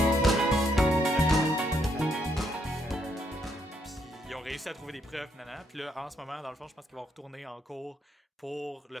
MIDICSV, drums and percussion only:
0, 0, Header, 1, 2, 480
1, 0, Start_track
1, 0, Key_signature, 4, "minor"
1, 0, Tempo, 532387
1, 698, Time_signature, 4, 2, 24, 8
1, 8066, End_track
2, 0, Start_track
2, 0, Title_t, "Drums"
2, 111, Note_on_c, 9, 42, 50
2, 201, Note_off_c, 9, 42, 0
2, 224, Note_on_c, 9, 36, 109
2, 225, Note_on_c, 9, 39, 106
2, 242, Note_on_c, 9, 38, 117
2, 314, Note_off_c, 9, 36, 0
2, 316, Note_off_c, 9, 39, 0
2, 332, Note_off_c, 9, 38, 0
2, 356, Note_on_c, 9, 42, 46
2, 446, Note_off_c, 9, 42, 0
2, 463, Note_on_c, 9, 46, 76
2, 553, Note_off_c, 9, 46, 0
2, 593, Note_on_c, 9, 42, 55
2, 683, Note_off_c, 9, 42, 0
2, 703, Note_on_c, 9, 36, 127
2, 706, Note_on_c, 9, 42, 78
2, 793, Note_off_c, 9, 36, 0
2, 796, Note_off_c, 9, 42, 0
2, 822, Note_on_c, 9, 42, 44
2, 912, Note_off_c, 9, 42, 0
2, 948, Note_on_c, 9, 42, 71
2, 1038, Note_off_c, 9, 42, 0
2, 1075, Note_on_c, 9, 42, 49
2, 1165, Note_off_c, 9, 42, 0
2, 1174, Note_on_c, 9, 39, 98
2, 1180, Note_on_c, 9, 36, 104
2, 1193, Note_on_c, 9, 38, 98
2, 1264, Note_off_c, 9, 39, 0
2, 1270, Note_off_c, 9, 36, 0
2, 1283, Note_off_c, 9, 38, 0
2, 1310, Note_on_c, 9, 42, 50
2, 1400, Note_off_c, 9, 42, 0
2, 1423, Note_on_c, 9, 42, 63
2, 1513, Note_off_c, 9, 42, 0
2, 1551, Note_on_c, 9, 42, 53
2, 1641, Note_off_c, 9, 42, 0
2, 1659, Note_on_c, 9, 42, 76
2, 1662, Note_on_c, 9, 36, 100
2, 1749, Note_off_c, 9, 42, 0
2, 1752, Note_off_c, 9, 36, 0
2, 1794, Note_on_c, 9, 42, 50
2, 1885, Note_off_c, 9, 42, 0
2, 1902, Note_on_c, 9, 42, 71
2, 1992, Note_off_c, 9, 42, 0
2, 2024, Note_on_c, 9, 42, 52
2, 2114, Note_off_c, 9, 42, 0
2, 2141, Note_on_c, 9, 36, 115
2, 2142, Note_on_c, 9, 39, 110
2, 2157, Note_on_c, 9, 38, 127
2, 2231, Note_off_c, 9, 36, 0
2, 2232, Note_off_c, 9, 39, 0
2, 2248, Note_off_c, 9, 38, 0
2, 2273, Note_on_c, 9, 42, 46
2, 2363, Note_off_c, 9, 42, 0
2, 2380, Note_on_c, 9, 46, 81
2, 2470, Note_off_c, 9, 46, 0
2, 2511, Note_on_c, 9, 42, 59
2, 2602, Note_off_c, 9, 42, 0
2, 2619, Note_on_c, 9, 42, 85
2, 2620, Note_on_c, 9, 36, 127
2, 2709, Note_off_c, 9, 42, 0
2, 2710, Note_off_c, 9, 36, 0
2, 2742, Note_on_c, 9, 42, 50
2, 2832, Note_off_c, 9, 42, 0
2, 2858, Note_on_c, 9, 42, 73
2, 2948, Note_off_c, 9, 42, 0
2, 2989, Note_on_c, 9, 42, 46
2, 3080, Note_off_c, 9, 42, 0
2, 3100, Note_on_c, 9, 36, 103
2, 3104, Note_on_c, 9, 39, 101
2, 3112, Note_on_c, 9, 38, 97
2, 3191, Note_off_c, 9, 36, 0
2, 3194, Note_off_c, 9, 39, 0
2, 3202, Note_off_c, 9, 38, 0
2, 3236, Note_on_c, 9, 42, 54
2, 3326, Note_off_c, 9, 42, 0
2, 3350, Note_on_c, 9, 42, 61
2, 3440, Note_off_c, 9, 42, 0
2, 3470, Note_on_c, 9, 42, 46
2, 3561, Note_off_c, 9, 42, 0
2, 3576, Note_on_c, 9, 42, 85
2, 3581, Note_on_c, 9, 36, 101
2, 3666, Note_off_c, 9, 42, 0
2, 3671, Note_off_c, 9, 36, 0
2, 3705, Note_on_c, 9, 42, 46
2, 3717, Note_on_c, 9, 38, 39
2, 3795, Note_off_c, 9, 42, 0
2, 3807, Note_off_c, 9, 38, 0
2, 3816, Note_on_c, 9, 42, 72
2, 3907, Note_off_c, 9, 42, 0
2, 3941, Note_on_c, 9, 42, 45
2, 4031, Note_off_c, 9, 42, 0
2, 4059, Note_on_c, 9, 36, 125
2, 4064, Note_on_c, 9, 39, 103
2, 4068, Note_on_c, 9, 38, 127
2, 4149, Note_off_c, 9, 36, 0
2, 4154, Note_off_c, 9, 39, 0
2, 4158, Note_off_c, 9, 38, 0
2, 4183, Note_on_c, 9, 42, 50
2, 4273, Note_off_c, 9, 42, 0
2, 4294, Note_on_c, 9, 46, 77
2, 4384, Note_off_c, 9, 46, 0
2, 4427, Note_on_c, 9, 42, 57
2, 4518, Note_off_c, 9, 42, 0
2, 4538, Note_on_c, 9, 42, 84
2, 4539, Note_on_c, 9, 36, 127
2, 4628, Note_off_c, 9, 42, 0
2, 4630, Note_off_c, 9, 36, 0
2, 4659, Note_on_c, 9, 42, 48
2, 4749, Note_off_c, 9, 42, 0
2, 4783, Note_on_c, 9, 42, 67
2, 4873, Note_off_c, 9, 42, 0
2, 4913, Note_on_c, 9, 42, 51
2, 5003, Note_off_c, 9, 42, 0
2, 5021, Note_on_c, 9, 39, 101
2, 5022, Note_on_c, 9, 36, 102
2, 5036, Note_on_c, 9, 38, 96
2, 5111, Note_off_c, 9, 39, 0
2, 5112, Note_off_c, 9, 36, 0
2, 5126, Note_off_c, 9, 38, 0
2, 5153, Note_on_c, 9, 42, 50
2, 5244, Note_off_c, 9, 42, 0
2, 5269, Note_on_c, 9, 46, 74
2, 5360, Note_off_c, 9, 46, 0
2, 5397, Note_on_c, 9, 42, 45
2, 5487, Note_off_c, 9, 42, 0
2, 5503, Note_on_c, 9, 36, 96
2, 5503, Note_on_c, 9, 42, 80
2, 5593, Note_off_c, 9, 36, 0
2, 5593, Note_off_c, 9, 42, 0
2, 5636, Note_on_c, 9, 42, 51
2, 5727, Note_off_c, 9, 42, 0
2, 5745, Note_on_c, 9, 39, 110
2, 5748, Note_on_c, 9, 42, 72
2, 5835, Note_off_c, 9, 39, 0
2, 5838, Note_off_c, 9, 42, 0
2, 5877, Note_on_c, 9, 42, 48
2, 5967, Note_off_c, 9, 42, 0
2, 5981, Note_on_c, 9, 36, 126
2, 5984, Note_on_c, 9, 39, 96
2, 5998, Note_on_c, 9, 38, 127
2, 6071, Note_off_c, 9, 36, 0
2, 6075, Note_off_c, 9, 39, 0
2, 6088, Note_off_c, 9, 38, 0
2, 6110, Note_on_c, 9, 42, 45
2, 6200, Note_off_c, 9, 42, 0
2, 6216, Note_on_c, 9, 42, 68
2, 6306, Note_off_c, 9, 42, 0
2, 6352, Note_on_c, 9, 42, 51
2, 6442, Note_off_c, 9, 42, 0
2, 8066, End_track
0, 0, End_of_file